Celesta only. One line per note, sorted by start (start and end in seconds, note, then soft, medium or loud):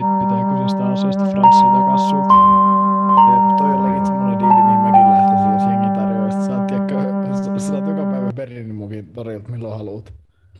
0.00 0.95 A#5 medium
1.43 2.32 A#5 medium
2.30 3.08 C6 medium
3.09 3.16 C6 medium
3.17 4.42 A#5 medium
4.43 4.49 A#5 soft
4.50 4.96 A5 medium
4.94 7.70 G5 medium